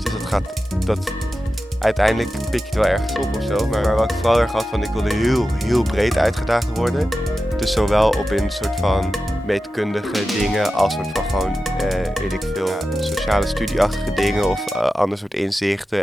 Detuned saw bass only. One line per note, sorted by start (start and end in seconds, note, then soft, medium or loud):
0.06 0.26 A#1 medium
0.32 0.42 F#1 loud
0.71 1.03 F#2 medium
1.07 1.53 F#1 medium
2.08 2.28 C#2 loud
2.33 2.44 C#2 loud
2.73 3.05 G#1 medium
3.09 3.55 C#2 medium
3.59 4.05 C#2 medium
4.10 4.29 F2 medium
4.35 4.46 C#2 loud
4.74 5.06 G#1 medium
5.11 5.57 C#2 medium
5.61 6.07 C#2 medium
6.11 6.31 F2 medium
6.37 6.47 F1 loud
6.76 7.08 F2 medium
7.12 7.58 F1 medium
7.63 8.09 F1 medium
8.13 8.33 G#1 medium
8.38 8.49 F1 loud
8.78 9.10 F2 medium
9.14 9.39 F1 medium
10.40 10.51 D#1 loud
10.79 11.11 D#2 medium
11.16 11.62 D#1 medium
11.66 12.12 D#1 medium
12.16 12.36 F#1 medium
12.42 12.52 D#1 loud
12.81 13.13 D#2 medium
13.17 13.63 D#1 medium
13.68 14.14 D#1 medium
14.18 14.38 F#1 medium
14.43 14.54 F#1 loud